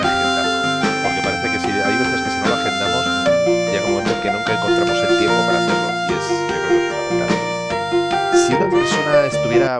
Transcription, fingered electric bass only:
\new Staff \with { instrumentName = "Fingered electric bass" } { \clef bass \time 4/4 \key f \major \tempo 4 = 74 f,,8. g,,8. f,,4 f,,4 f,,8 | bes,,8. c,8. bes,,4 bes,,4 g,,8~ | g,,8. bes,,8. g,,4 g,,4 d,8 | }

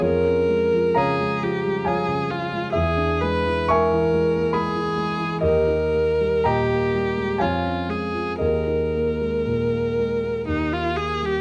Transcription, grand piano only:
<<
  \new Staff \with { instrumentName = "Grand piano" } { \time 3/4 \key ees \mixolydian \tempo 4 = 63 <f' aes' des''>4 <des'' f'' bes''>4 <des'' f'' aes''>4 | <gis' e''>4 <e'' gis'' des'''>4 ces'''4 | <g' bes' ees''>4 <ees'' g'' bes''>4 <des'' f'' aes''>4 | <aes' bes' ees''>2~ <aes' bes' ees''>8 r8 | }
  \new Staff \with { instrumentName = "Grand piano" } { \clef bass \time 3/4 \key ees \mixolydian f,16 des'16 aes16 f16 des16 aes16 f16 g16 f16 des16 f16 aes16 | e,16 d'16 gis16 e16 gis16 e16 gis16 bes16 gis16 e16 gis16 e16 | ees,16 ees'16 bes16 g16 bes,16 bes16 g16 aes16 f,16 des'16 aes16 f16 | ees,16 ees'16 bes16 aes16 bes,16 bes16 aes16 bes16 ees,16 ees'8 g16 | }
>>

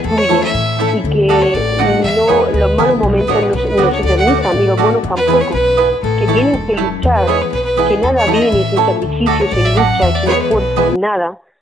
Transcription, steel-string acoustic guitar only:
\new Staff \with { instrumentName = "Steel-string acoustic guitar" } { \time 4/4 \key a \major \tempo 4 = 241 << { r4 <e a cis' e'>4 r4 <e a cis' e'>8 <cis' e'>8 | r4 <d a d' fis'>8 <d' fis'>8 r4 <d a d' fis'>8 <d' fis'>8 | r4 <e gis b e'>4 r4 <e gis b e'>8 <b e'>8 | r4 <d b d' fis'>8 <d' fis'>8 r4 <d b d' fis'>8 <d' fis'>8 |
r4 <d a d' fis'>8 <d' fis'>8 r4 <d a d' fis'>8 <d' fis'>8 | r4 <e gis b e'>8 <b e'>8 r2 | r4 <e a cis' e'>8 <cis' e'>8 r2 | r4 <e gis b e'>8 <b e'>8 r4 <e gis b e'>8 <b e'>8 |
r4 <e a cis' e'>8 <cis' e'>8 r4 <e a cis' e'>4 | r4 <d a d' fis'>8 <d' fis'>8 r2 | r4 <e gis b e'>4 r4 <e gis b e'>8 <b e'>8 | } \\ { e,2 e2 | d2 a,2 | e,2 b,2 | b,2 fis,2 |
d2 a,2 | e,2 fis,4 gis,4 | a,2 gis,4 fis,4 | e,2 b,2 |
e,2 e2 | d2 gis,4 fis,4 | e,2 b,2 | } >> }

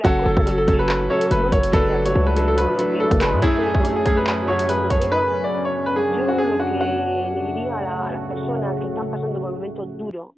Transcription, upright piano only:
\new Staff \with { instrumentName = "Upright piano" } { \time 4/4 \key fis \minor \tempo 4 = 142 fis'8 a'8. a'8 b'8. cis''8 b'8 cis''8 | a'8. cis''8 b'8 a'16 b'4 a'8 b'8 | e'8 gis'8. gis'8 b'8. cis''8 b'8 cis''8 | b'8. d''8 cis''8 b'16 gis'8. fis'16 gis'8 fis'8 |
fis'2. r4 | r1 | }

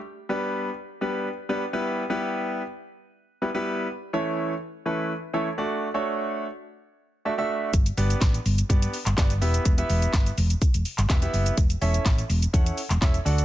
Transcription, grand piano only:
\new Staff \with { instrumentName = "Grand piano" } { \time 4/4 \key g \lydian \tempo 4 = 125 << { r1 | r1 | r1 | r2. d''4 |
r1 | r1 | r1 | } \\ { r8 <g b d' g' b'>8. r8. <g b d' g' b'>8 r8 <g b d' g' b'>16 r16 <g b e' g' b'>8 | r16 <g b e' g' b'>4 r4. r16 <g b e' g' b'>16 <g b e' g' b'>8. | r8 <e a cis' e' a' cis''>8. r8. <e a cis' e' a' b'>8 r8 <e a cis' e' a' cis''>16 r16 <a d' fis' a' d''>8 | r16 <a d' fis' a' cis''>4 r4. r16 <a d' fis' a' e''>16 <a d' fis' a' e''>8. |
r8 <b d' g' b' d''>8. r8. <b d' g' b' d''>8 r8 <b d' g' b' d''>16 r16 <b e' g' b' e''>8 | r16 <b e' g' b' e''>4 r4. r16 <b e' g' b' e''>16 <b e' g' b' e''>8. | r8 <cis' e' a' cis'' e''>8. r8. <cis' e' a' cis'' fis''>8 r8 <cis' e' a' cis'' e''>16 r16 <d' fis' a' d'' fis''>8 | } >> }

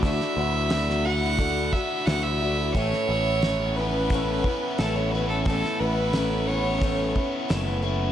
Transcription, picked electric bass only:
\new Staff \with { instrumentName = "Picked electric bass" } { \clef bass \time 4/4 \key a \mixolydian \tempo 4 = 88 d,16 r16 d,2 r8 d,4 | a,,16 r16 a,,2 r8 a,,4 | a,,16 r16 a,,2 r8 fis,,4 | }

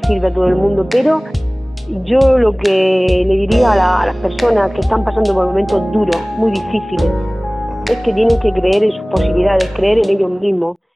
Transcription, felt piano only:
<<
  \new Staff \with { instrumentName = "Felt piano" } { \time 4/4 \key bes \dorian \tempo 4 = 69 f''2. r4 | <bes, aes c'' des'' ees''>2 r8 <bes, aes c'' des'' ees''>4. | <aes, ges bes' ces'' des''>2 r8 <aes, ges bes' ces'' ees''>4. | }
  \new Staff \with { instrumentName = "Felt piano" } { \clef bass \time 4/4 \key bes \dorian r8 <ees aes c'>4. r2 | r1 | r1 | }
>>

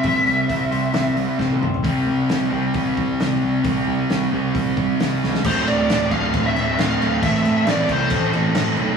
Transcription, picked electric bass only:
\new Staff \with { instrumentName = "Picked electric bass" } { \clef bass \time 4/4 \key c \mixolydian \tempo 4 = 134 bes,,8 c,8 c,8 c,8 c,4 c,8 c,8 | c,8 c,8 c,8 c,8 c,8 c,8 c,8 c,8 | c,8 c,8 c,8 c,8 c,8 c,8 c,8 cis,8 | d,,8 d,,8 d,,8 d,,8 d,,8 d,,8 d,,8 d,,8 |
a,,8 a,8 a,,8 c,8 a,,8 a,,8 a,,8 b,,8 | }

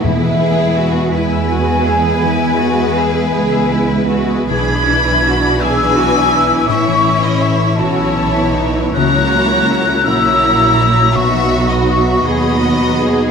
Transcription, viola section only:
\new Staff \with { instrumentName = "Viola section" } { \time 12/8 \key e \major \tempo 4. = 55 << { b4. b1~ b8 | d'4. d'4. cis'4. cis'8. b8. | ais4. ais4. b4. b4. | } \\ { gis4. gis1~ gis8 | e4. e4. e4. e4. | fis4. fis4. fis4. fis4. | } >> }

